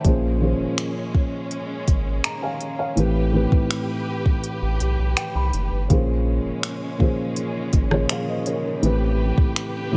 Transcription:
Already playing: E5
0.04 A#1 A#2 F3 G#3 C#4 G#4 C5, kick, closed hi-hat
0.40 A#2 F3 C#4 G#4 C5
0.59 G#1
0.78 finger snap, closed hi-hat
1.15 kick
1.51 closed hi-hat
1.88 G#1, kick, closed hi-hat
2.24 A#5, finger snap, closed hi-hat
2.42 F5 G#5
2.61 closed hi-hat
2.79 C#5 F5
2.95 A1 A2 E3 C4 G4 B4, closed hi-hat
3.32 A2 E3 C4 G4 B4
3.52 A1, kick
3.71 finger snap, closed hi-hat
4.26 kick
4.44 closed hi-hat
4.62 A1
4.80 B1, closed hi-hat
4.99 B1
5.17 G5, finger snap, closed hi-hat
5.35 C2 B5
5.53 F#1, closed hi-hat
5.72 G1
5.89 A#1 A#2 C#3 F3 G#3 C#4 G#4, kick, closed hi-hat
5.93 C5
6.45 G#1
6.63 finger snap, closed hi-hat
6.98 A#2 F3 C#4 G#4, kick
7.02 C5
7.36 closed hi-hat
7.73 G#1, kick, closed hi-hat
7.90 A#2 F3 C#4 G#4, cross-stick
7.94 C#5
8.09 C#5 F5, finger snap, closed hi-hat
8.29 C5 D#5
8.46 A#4 C#5, closed hi-hat
8.65 A#4
8.81 A1 A2 E3 C4 G4 B4, closed hi-hat
8.85 B4
9.38 A1, kick
9.56 finger snap, closed hi-hat
9.91 A2 E3 C4

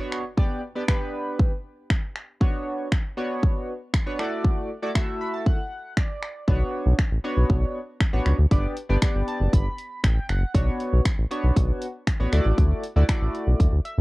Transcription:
Already playing: impact
0.00 B3 D4 F#4 C#5
0.12 finger snap
0.37 B3 D4 G4 D5, kick
0.76 B3 D4 G4 D5
0.88 B3 D4 G4 B4, finger snap, kick
1.40 kick
1.90 finger snap, kick
2.16 finger snap
2.41 B3 D4 F#4 C#5, kick
2.92 finger snap, kick
3.17 B3 D4 F#4 C#5
3.43 kick
3.94 finger snap, kick
4.06 B3 D4 F#4 C#5
4.19 A3 E4 F#4 D5, finger snap
4.45 kick
4.82 A3 E4 F#4 D5
4.95 A3 E4 F#4 E5, finger snap, kick
5.21 B5
5.34 A5
5.46 F#5, kick
5.97 D5, finger snap, kick
6.23 finger snap
6.48 B1 B3 D4 F#4 C#5, kick
6.86 B1
6.99 finger snap, kick
7.11 A1
7.24 B3 D4 F#4 C#5
7.37 B1
7.50 B1, kick
8.00 finger snap, kick
8.13 A1 B3 D4 F#4 C#5
8.26 C#2, finger snap
8.39 D2
8.51 G1 B3 D4 G4 D5, kick, closed hi-hat
8.77 closed hi-hat
8.89 G1 B3 D4 G4 D5
9.02 B3 D4 G4 D5, finger snap, kick, closed hi-hat
9.15 G1
9.28 A5, closed hi-hat
9.40 F#1
9.53 G1 B5, kick, closed hi-hat
9.78 closed hi-hat
10.04 A1 G5, finger snap, kick, closed hi-hat
10.29 F#1 F#5, finger snap, closed hi-hat
10.54 B1 B3 D4 F#4 C#5, kick, closed hi-hat
10.80 closed hi-hat
10.93 B1
11.05 finger snap, kick, closed hi-hat
11.18 A1
11.31 B3 D4 F#4 C#5, closed hi-hat
11.44 B1
11.56 B1, kick, closed hi-hat
11.82 closed hi-hat
12.07 finger snap, kick, closed hi-hat
12.20 A1 B3 D4 F#4 C#5
12.32 D2 A3 E4 F#4 D5, finger snap, closed hi-hat
12.45 A1
12.58 D2, kick, closed hi-hat
12.83 closed hi-hat
12.96 D2 A3 E4 F#4 D5
13.09 A3 E4 F#4 D5, finger snap, kick, closed hi-hat
13.21 A1
13.35 closed hi-hat
13.47 B1
13.60 D2, kick, closed hi-hat
13.72 D2
13.85 E5, closed hi-hat
13.98 E2

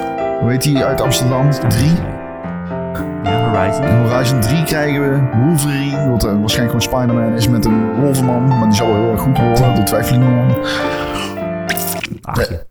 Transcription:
Already playing: A2 E3 C4 A#4 G5
0.18 G4 E5
0.75 E2 G4 E5
1.04 E3 F4 D5
1.31 C4 E4 C5
1.61 E3
2.44 F2
2.71 C3
2.99 D3
3.26 A3 A4 F5
3.54 A4 E5
3.83 F4 D5
4.11 C2 F4 D5
4.43 C3
4.71 D3
5.02 A3
5.32 G5
5.93 G2 A#4 E5
6.24 D3
6.50 A#3 F4 A#4 D5
6.81 D4
7.09 D3 F4 C5
7.42 D4
7.66 A4
7.70 G2 C4 F4
8.00 F3
8.23 A4
8.29 A3
8.51 A5
8.56 F3
8.79 F5
8.83 A3 A4 C5
9.13 F3
9.35 G5
9.39 G2 A#4 D5
9.63 F5
9.69 D3
9.92 D5
9.98 A#3
10.22 C5
10.27 D4
10.50 C5
10.56 D3
10.79 F4 D5
10.84 D4 A4
11.12 G2
11.37 E5
11.42 F3
11.67 G3 F5
11.96 E5

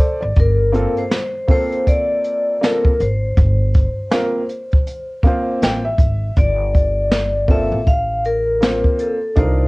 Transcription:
Already playing: A4 C5
0.00 D5
0.21 G#1 D5
0.36 G1, kick, closed hi-hat
0.40 A#4
0.72 A#3 C4 F4 A4, closed hi-hat
0.97 C5, closed hi-hat
1.11 snare, closed hi-hat
1.48 A#3 C4 F4 A4 C5, kick, open hi-hat
1.72 closed hi-hat
1.87 D5, kick, closed hi-hat
2.24 closed hi-hat
2.61 A#3 C4 F4 A4 A#4, snare, closed hi-hat
2.85 kick
3.00 G#1 C5, closed hi-hat
3.37 G1, kick, closed hi-hat
3.74 kick, closed hi-hat
4.12 A#3 C4 F4 A#4, snare, closed hi-hat
4.49 closed hi-hat
4.71 kick, closed hi-hat
4.87 closed hi-hat
5.23 A#3 C4 F4, kick, closed hi-hat
5.27 C5
5.62 A1 G5, snare, closed hi-hat
5.85 E5
5.98 G#1, kick, closed hi-hat
6.36 G1 D5, kick, closed hi-hat
6.74 kick, closed hi-hat
7.12 snare, closed hi-hat
7.48 A#3 C4 F4 A4 E5, kick, open hi-hat
7.72 A1
7.87 F5, kick, closed hi-hat
8.24 A#4, closed hi-hat
8.60 A#3 C4 F4 C5, snare, closed hi-hat
8.84 kick
8.99 A4, closed hi-hat
9.36 C2 D4 D#4 F4 A#4 C5, kick, closed hi-hat

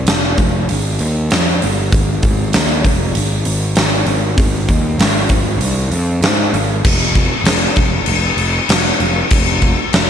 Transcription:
0.07 F1, snare, open hi-hat
0.38 F1, kick, open hi-hat
0.69 G#1, open hi-hat
0.99 D#2, open hi-hat
1.31 F2, snare, open hi-hat
1.62 G1, open hi-hat
1.92 G#1, kick, open hi-hat
2.23 G#1, kick, open hi-hat
2.53 D#2, snare, open hi-hat
2.85 F1, kick, open hi-hat
3.15 G#1, open hi-hat
3.45 G#1, open hi-hat
3.76 G#1, snare, open hi-hat
4.06 G#1, open hi-hat
4.38 G#1, kick, open hi-hat
4.69 D#2, kick, open hi-hat
4.98 G#1, snare, open hi-hat
5.29 G#1, kick, open hi-hat
5.58 C2, open hi-hat
5.90 F2, open hi-hat
6.21 G#2, snare, open hi-hat
6.53 G#1, open hi-hat
6.84 F1, kick, crash
7.15 kick, crash
7.44 F1, snare, crash
7.76 F1, kick, crash
8.06 F1, crash
8.37 F1, crash
8.69 F1, snare, crash
9.00 F1, crash
9.30 F1, kick, crash
9.62 kick, crash
9.93 F1, snare, crash

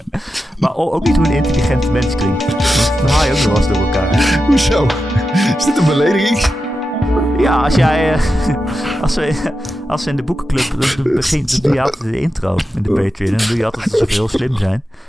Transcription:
1.02 A3
1.06 B1 B3 D4 A4 B4 F#5 A5, closed hi-hat
1.10 D4
1.25 D5, closed hi-hat
1.44 B4, closed hi-hat
1.49 closed hi-hat
1.54 closed hi-hat
1.59 closed hi-hat
1.64 B1, closed hi-hat
1.82 D4, closed hi-hat
2.02 B3, closed hi-hat
2.21 A5, closed hi-hat
2.40 D5, closed hi-hat
2.60 B1 A5, closed hi-hat
2.79 D5, closed hi-hat
2.98 B4, closed hi-hat
3.08 closed hi-hat
3.18 closed hi-hat
3.36 D4, closed hi-hat
3.56 B1 B3, closed hi-hat
3.75 A5, closed hi-hat
3.94 D5, closed hi-hat
4.10 B1 A3 D4 A5, closed hi-hat
4.14 B3
4.18 D4
4.33 D5, closed hi-hat
4.52 B4, closed hi-hat
4.57 closed hi-hat
4.62 closed hi-hat
4.66 closed hi-hat
4.71 closed hi-hat
4.90 D4, clap, closed hi-hat
5.10 B3, closed hi-hat
5.28 A5, closed hi-hat
5.48 D5, closed hi-hat
5.67 A5, closed hi-hat
5.86 D5, closed hi-hat
6.06 B4, closed hi-hat
6.12 closed hi-hat
6.19 closed hi-hat
6.25 closed hi-hat
6.44 D4, clap, closed hi-hat
6.63 B3, closed hi-hat
6.82 A5, closed hi-hat
6.93 A3 B3
7.02 B1 B3 D4 A4 B4 F#5, kick, crash
7.08 D4 A4

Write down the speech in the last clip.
maar ook niet hoe een intelligente mens klinkt. Want dat haal je ook nog wel eens door elkaar. Hoezo? Is dit een belediging? Ja, als jij. eh, als, we, als we in de boekenclub. Dan, doe- begin, dan doe je altijd de intro in de Patreon. En dan doe je altijd alsof we heel slim zijn.